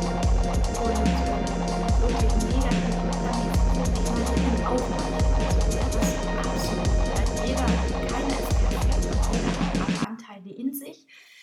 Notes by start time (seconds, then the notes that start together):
Already playing: F1 F3 C4 A#4 F5
0.02 open hi-hat
0.23 F1, kick, closed hi-hat, crash
0.43 D#1, closed hi-hat
0.54 kick, shaker
0.64 closed hi-hat, crash
0.75 shaker
0.85 C2, open hi-hat
0.95 shaker
1.06 snare, closed hi-hat, crash
1.26 F1, closed hi-hat
1.47 F1, closed hi-hat, crash
1.68 open hi-hat
1.88 kick, closed hi-hat, crash
2.09 G1, snare, closed hi-hat
2.19 kick, shaker
2.30 closed hi-hat, crash
2.40 F1, shaker
2.51 kick, open hi-hat
2.61 shaker
2.71 snare, closed hi-hat, crash
2.82 D#1
2.92 closed hi-hat
3.02 F1
3.13 closed hi-hat, crash
3.33 open hi-hat
3.54 F1 D#5, kick, closed hi-hat, crash
3.75 D#1, closed hi-hat
3.85 kick, shaker
3.95 closed hi-hat, crash
4.06 shaker
4.16 C2, open hi-hat
4.27 shaker
4.37 snare, closed hi-hat, crash
4.57 F1, closed hi-hat
4.78 F1, closed hi-hat, crash
4.99 open hi-hat
5.19 kick, closed hi-hat, crash
5.40 G1, snare, closed hi-hat
5.50 kick, shaker
5.61 closed hi-hat, crash
5.71 G#1, shaker
5.82 kick, open hi-hat
5.92 shaker
6.02 snare, closed hi-hat, crash
6.13 D#1
6.23 closed hi-hat
6.44 F1, closed hi-hat, crash
6.54 zap
6.64 open hi-hat
6.85 F1, kick, closed hi-hat, crash
7.06 D#1, closed hi-hat
7.16 kick, shaker
7.26 closed hi-hat, crash
7.37 shaker
7.47 C2, open hi-hat
7.57 shaker
7.68 snare, closed hi-hat, crash
7.88 F1, closed hi-hat
8.09 F1, closed hi-hat, crash
8.30 open hi-hat
8.51 kick, closed hi-hat, crash
8.71 G1, snare, closed hi-hat
8.82 kick, shaker
8.92 closed hi-hat, crash
9.02 F1, shaker
9.13 kick, open hi-hat
9.23 shaker
9.33 snare, closed hi-hat, crash
9.47 snare
9.54 closed hi-hat
9.61 snare
9.75 snare, closed hi-hat, crash
9.88 snare
9.95 open hi-hat